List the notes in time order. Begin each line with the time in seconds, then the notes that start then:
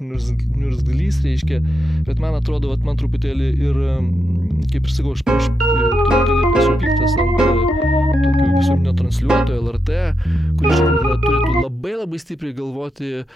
0.14 A#1
0.78 C#2
1.43 D#2
2.07 A#1
2.70 A#1
3.35 C#2
3.99 F2
4.51 D#2
4.63 C2
5.15 C2
5.27 A#1 A#3 C#4 G#4 C5
5.60 A#4
5.91 F1 G#4
6.11 A#3 C#4 G#4 C5
6.43 F4
6.55 A#1 A#3 C#4 G#4 C5
6.83 G#1 D4 D#4
7.18 F1 E4 F4
7.38 A#3 C#4 F4 G#4 C5
7.68 F1 D#4
7.82 C#2 D#4
8.14 C#4
8.34 C#4
8.46 F2
9.10 A#1
9.30 A#3 C#4 G#4 C5
9.62 A#1
9.73 F1
10.25 E2
10.36 D#2
10.64 G#4
10.69 D#3 F#3 C#4 F4 A#4
11.01 A#1 G#4
11.23 G#4
11.44 E4
11.54 F4